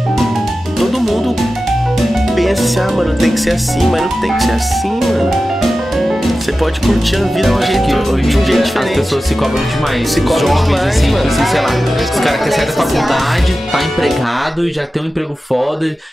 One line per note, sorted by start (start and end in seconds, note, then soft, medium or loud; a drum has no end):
0.00 0.16 B2 medium
0.05 0.45 G3 medium
0.05 0.45 A3 soft
0.05 0.45 D#4 medium
0.05 0.17 G5 medium
0.17 0.46 G2 medium
0.17 0.35 B5 medium
0.17 kick soft
0.17 snare medium
0.17 hi-hat pedal medium
0.17 ride medium
0.35 0.46 G#5 medium
0.35 ride medium
0.47 0.76 F2 medium
0.47 0.58 A5 medium
0.47 kick soft
0.47 ride medium
0.65 0.75 G3 soft
0.65 0.76 A3 soft
0.65 0.76 D#4 medium
0.65 ride soft
0.76 1.06 D#2 loud
0.76 kick soft
0.76 snare medium
0.76 hi-hat pedal medium
0.76 ride medium
0.95 ride medium
1.07 1.36 E2 medium
1.07 1.29 G3 medium
1.07 1.29 D4 soft
1.07 1.30 F#4 medium
1.07 1.36 E5 medium
1.07 kick soft
1.07 ride medium
1.37 1.66 A1 medium
1.37 1.55 A5 medium
1.37 kick soft
1.37 snare medium
1.37 hi-hat pedal medium
1.37 ride medium
1.55 1.67 F#5 medium
1.55 ride medium
1.67 1.96 B1 medium
1.67 1.85 G5 medium
1.67 kick soft
1.67 ride medium
1.86 1.97 B4 medium
1.97 2.27 D2 loud
1.97 2.16 D5 medium
1.97 kick soft
1.97 snare medium
1.97 hi-hat pedal medium
1.97 ride medium
2.15 2.27 F#5 medium
2.15 kick medium
2.15 ride medium
2.27 2.57 C#2 medium
2.27 2.49 G3 soft
2.27 2.49 B3 soft
2.27 2.50 E4 medium
2.27 2.45 E5 medium
2.27 ride medium
2.46 2.57 D5 medium
2.57 2.87 B1 loud
2.57 2.75 B4 medium
2.57 kick soft
2.57 snare medium
2.57 hi-hat pedal soft
2.57 ride medium
2.76 3.45 C5 medium
2.76 ride medium
2.88 3.17 C2 medium
2.88 3.35 E3 medium
2.88 3.35 A#3 soft
2.88 3.35 D4 medium
2.88 kick soft
2.88 ride medium
3.07 kick medium
3.19 3.48 D2 loud
3.19 kick soft
3.19 snare medium
3.19 hi-hat pedal medium
3.19 ride medium
3.38 ride medium
3.49 3.78 B1 medium
3.49 kick soft
3.49 ride medium
3.67 3.85 D3 soft
3.67 3.86 A3 soft
3.67 3.86 C#4 medium
3.67 3.79 F#5 medium
3.79 3.96 E2 loud
3.79 3.98 G5 medium
3.79 kick soft
3.79 snare medium
3.79 hi-hat pedal medium
3.79 ride medium
3.96 4.05 D3 loud
3.96 4.05 A3 loud
3.96 4.05 B3 loud
3.96 4.05 F#4 loud
3.96 4.10 A#5 medium
3.96 muted upright bass stroke soft
3.96 ride medium
4.10 4.39 D2 medium
4.10 4.28 B5 medium
4.10 kick soft
4.10 ride medium
4.29 4.37 D3 loud
4.29 4.37 A3 loud
4.29 4.37 B3 medium
4.29 4.36 A4 loud
4.29 4.40 G5 medium
4.41 4.69 C#2 loud
4.41 4.58 A5 medium
4.41 kick soft
4.41 snare medium
4.41 hi-hat pedal medium
4.41 ride medium
4.58 4.71 F#5 medium
4.58 ride medium
4.71 4.99 D#2 medium
4.71 4.88 G5 medium
4.71 kick soft
4.71 ride medium
4.90 5.00 A#4 medium
5.01 5.30 F2 medium
5.01 5.18 C#5 medium
5.01 kick soft
5.01 snare medium
5.01 hi-hat pedal medium
5.01 ride medium
5.18 5.58 F3 medium
5.18 5.59 G3 medium
5.18 5.59 C#4 medium
5.18 5.30 F5 medium
5.27 5.29 F#5 medium
5.31 5.60 G2 medium
5.31 5.76 D#3 medium
5.31 5.76 G3 medium
5.31 5.76 C#4 medium
5.31 5.76 F4 medium
5.31 5.49 G5 medium
5.31 kick soft
5.31 ride medium
5.50 5.61 F5 loud
5.61 5.90 D#2 loud
5.61 5.79 D#5 medium
5.61 kick soft
5.61 snare medium
5.61 hi-hat pedal medium
5.61 ride medium
5.79 5.90 C5 medium
5.91 6.21 D2 medium
5.91 7.08 E3 soft
5.91 7.08 F#3 soft
5.91 7.09 C#4 medium
5.91 6.09 C#5 medium
5.91 kick soft
5.91 ride medium
6.10 6.17 A4 medium
6.22 6.30 E2 loud
6.22 kick soft
6.22 snare medium
6.22 hi-hat pedal medium
6.22 ride medium
6.30 6.39 D2 medium
6.40 6.50 C#2 medium
6.40 ride medium
6.49 6.81 C#2 loud
6.49 6.96 C#3 medium
6.49 6.95 F#3 loud
6.49 6.96 C#4 loud
6.49 6.96 E4 loud
6.49 kick soft
6.82 7.11 A1 loud
6.82 kick soft
6.82 snare medium
6.82 hi-hat pedal medium
6.82 ride medium
7.01 ride medium
7.13 7.29 E1 medium
7.13 7.34 F#3 soft
7.13 7.34 G3 soft
7.13 7.35 D4 medium
7.13 kick soft
7.13 ride medium
7.24 7.33 F#5 medium
7.30 muted upright bass stroke soft
7.35 7.43 E5 medium
7.43 7.59 G1 loud
7.43 7.61 D5 medium
7.43 kick soft
7.43 snare medium
7.43 hi-hat pedal medium
7.43 ride medium
7.59 7.68 C#3 loud
7.59 7.68 G3 loud
7.59 7.68 A3 medium
7.59 7.68 E4 loud
7.59 7.73 F#5 loud
7.59 muted upright bass stroke soft
7.59 ride medium
7.72 8.01 A1 loud
7.72 7.94 G3 medium
7.72 7.95 B3 medium
7.72 7.95 C#4 medium
7.72 8.19 G5 medium
7.72 kick soft
7.72 ride medium
7.90 7.99 C#3 loud
7.90 7.99 G3 loud
7.90 7.99 A3 loud
7.90 7.98 B3 loud
8.02 8.32 C#2 loud
8.02 hi-hat pedal medium
8.22 snare medium
8.33 8.63 D2 medium
8.33 8.78 F#4 medium
8.33 8.78 C#5 medium
8.33 8.78 D5 medium
8.33 8.78 E5 loud
8.33 kick medium
8.33 crash medium
8.51 8.79 F#3 medium
8.51 8.79 C#4 medium
8.51 8.80 E4 medium
8.51 8.80 A4 medium
8.51 snare medium
8.51 ride medium
8.64 8.93 E2 medium
8.64 hi-hat pedal medium
8.81 8.93 F#3 medium
8.81 9.11 A3 medium
8.81 8.93 A3 medium
8.81 8.93 C#4 medium
8.81 8.93 D4 medium
8.81 9.11 E4 medium
8.81 8.93 E4 medium
8.81 9.10 F#4 medium
8.81 9.12 B4 medium
8.81 ride medium
8.94 9.23 F#2 medium
8.94 kick soft
8.94 ride medium
9.12 9.21 A3 medium
9.12 9.22 E4 medium
9.12 9.21 F#4 medium
9.12 9.22 C#5 medium
9.23 9.54 D2 loud
9.23 9.40 A3 medium
9.23 9.41 E4 medium
9.23 9.41 F#4 medium
9.23 9.41 C#5 medium
9.23 kick soft
9.23 hi-hat pedal medium
9.23 ride medium
9.41 9.70 A3 medium
9.41 9.72 D#4 medium
9.41 9.70 G4 medium
9.41 9.72 D5 loud
9.41 ride soft
9.55 9.85 B1 medium
9.55 9.67 G4 medium
9.55 9.67 A4 medium
9.55 9.67 B4 medium
9.55 9.67 D#5 loud
9.55 kick soft
9.55 ride medium
9.71 9.82 A3 medium
9.71 9.83 D4 medium
9.71 9.82 G4 medium
9.71 9.83 D#5 loud
9.83 10.15 A1 medium
9.83 10.02 A3 medium
9.83 10.01 D#4 medium
9.83 10.01 G4 medium
9.83 10.02 B4 loud
9.83 kick soft
9.83 hi-hat pedal medium
9.83 ride medium
10.02 10.32 D#3 medium
10.02 10.64 A3 medium
10.02 10.32 A3 medium
10.02 10.33 B3 medium
10.02 10.33 D4 medium
10.02 10.63 D#4 medium
10.02 10.64 G4 medium
10.02 10.33 G4 medium
10.02 10.64 D5 medium
10.02 ride medium
10.16 10.33 G1 medium
10.16 kick soft
10.16 ride medium
10.34 10.45 D#3 medium
10.34 10.45 A3 medium
10.34 10.45 B3 medium
10.34 10.45 D4 medium
10.34 10.42 G4 medium
10.34 10.42 A4 medium
10.34 10.45 A4 medium
10.34 10.42 B4 medium
10.34 10.42 D5 medium
10.34 muted upright bass stroke soft
10.46 10.76 F1 loud
10.46 kick soft
10.46 hi-hat pedal medium
10.46 ride medium
10.65 ride medium
10.77 11.06 E1 medium
10.77 kick soft
10.77 ride medium
10.95 11.23 G3 medium
10.95 11.23 D4 medium
10.95 11.23 E4 medium
10.95 11.23 B4 medium
10.95 kick medium
10.95 crash medium
11.06 11.36 G1 medium
11.06 hi-hat pedal medium
11.18 snare soft
11.25 11.54 B3 medium
11.25 11.65 D4 medium
11.25 11.54 E4 medium
11.25 11.65 G4 loud
11.25 11.54 G4 medium
11.25 11.65 B4 medium
11.25 11.54 C#5 medium
11.25 11.65 E5 loud
11.25 snare soft
11.38 11.67 A1 medium
11.38 kick soft
11.38 ride medium
11.57 11.87 B3 medium
11.57 11.87 E4 medium
11.57 11.85 G4 medium
11.57 11.86 D5 loud
11.68 11.97 B1 loud
11.68 11.84 E3 medium
11.68 11.84 G3 medium
11.68 11.85 B3 medium
11.68 11.85 D4 medium
11.68 11.85 F#4 medium
11.68 kick soft
11.68 hi-hat pedal medium
11.68 ride medium
11.86 12.14 C#4 medium
11.86 12.14 G4 loud
11.86 12.14 B4 medium
11.86 12.14 E5 medium
11.86 ride soft
11.97 12.15 C#2 medium
11.97 12.43 G4 medium
11.97 12.43 B4 medium
11.97 12.43 C#5 medium
11.97 12.43 E5 medium
11.97 kick soft
11.97 ride medium
12.16 12.29 D4 medium
12.16 12.28 G4 medium
12.16 12.29 B4 medium
12.16 12.29 F#5 loud
12.16 muted upright bass stroke soft
12.16 snare soft
12.28 12.58 D2 medium
12.28 12.46 B3 medium
12.28 12.46 E4 medium
12.28 12.46 G4 medium
12.28 12.46 C#5 loud
12.28 kick soft
12.28 hi-hat pedal medium
12.28 ride medium
12.47 13.08 D4 medium
12.47 13.08 G4 medium
12.47 13.08 A#4 medium
12.47 13.08 E5 loud
12.47 ride soft
12.59 12.88 C2 medium
12.59 kick soft
12.59 ride medium
12.77 13.17 E3 medium
12.77 13.17 A#3 medium
12.77 13.18 C4 medium
12.77 13.18 D4 medium
12.77 13.18 G4 medium
12.89 13.19 C3 medium
12.89 kick soft
12.89 hi-hat pedal medium
12.89 ride medium
13.07 13.15 A4 medium
13.07 13.15 B4 medium
13.07 13.15 D5 medium
13.07 13.15 E5 medium
13.07 ride soft
13.19 13.37 B2 medium
13.19 kick soft
13.19 ride medium
13.38 13.68 B3 medium
13.38 kick medium
13.38 crash medium
13.42 13.69 F#4 medium
13.42 13.69 A4 medium
13.42 13.69 C#5 medium
13.49 13.66 A2 medium
13.49 hi-hat pedal soft
13.67 14.08 A4 medium
13.67 14.08 B4 medium
13.67 14.08 D5 medium
13.67 14.08 F#5 loud
13.67 muted upright bass stroke soft
13.72 13.98 B3 medium
13.72 13.98 F#4 medium
13.72 13.99 A4 medium
13.72 13.99 D5 medium
13.80 14.10 F#2 medium
13.80 kick soft
13.80 ride medium
13.99 14.10 D3 medium
13.99 14.10 A3 medium
13.99 14.10 B3 medium
13.99 14.11 C#4 medium
13.99 14.24 D4 medium
13.99 14.11 F#4 medium
13.99 14.24 A4 medium
13.99 14.24 B4 medium
13.99 14.24 E5 medium
14.11 14.24 E2 loud
14.11 kick soft
14.11 hi-hat pedal medium
14.11 ride medium